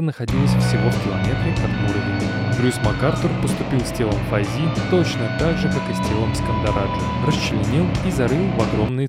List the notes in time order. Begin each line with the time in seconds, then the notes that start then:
0.28 B1 F#2, kick, closed hi-hat
0.60 B1 F#2 F#5, closed hi-hat
0.92 G#1 B1 F#2, snare, closed hi-hat
0.96 D5
1.12 F#5
1.24 B1 F#2, kick, closed hi-hat
1.42 A5
1.56 A#1 B1 G#2, kick, closed hi-hat
1.74 F#5
1.88 B1 G#2, closed hi-hat
2.20 G#1 B1 F#2, snare, closed hi-hat
2.52 B1 F#2 F#5, muted picked electric bass stroke, closed hi-hat
2.84 F#1 B1 F#2, kick, closed hi-hat
3.16 B1 F#2, closed hi-hat
3.48 F#1 B1 F#2, snare, closed hi-hat
3.79 B1 F#2, kick, closed hi-hat
4.12 A#1 B1 G#2, kick, closed hi-hat
4.44 B1 G#2 D5, closed hi-hat
4.75 G#1 B1 F#2 F#5, snare, closed hi-hat
5.07 B1 F#2 F#5, muted picked electric bass stroke, closed hi-hat
5.39 F#1 B1 F#2, kick, closed hi-hat
5.71 B1 F#2 B4, muted picked electric bass stroke, closed hi-hat
6.02 E1 B1 F#2, snare, closed hi-hat
6.08 B4
6.34 B1 F#2, kick, closed hi-hat
6.66 D#1 B1 G#2, kick, closed hi-hat
6.98 B1 G#2, closed hi-hat
7.31 C#1 B1 F#2, snare, closed hi-hat
7.63 B1 F#2, closed hi-hat
7.95 B0 B1 F#2, kick, closed hi-hat
8.26 B1 F#2, closed hi-hat
8.59 C1 B1 F#2, snare, closed hi-hat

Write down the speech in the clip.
находилось всего в километре от Мур-авеню. Брюс МакАртур поступил с телом Файзи Ази точно так же, как и с телом Скандараджа. Расчленил и зарыл в огромные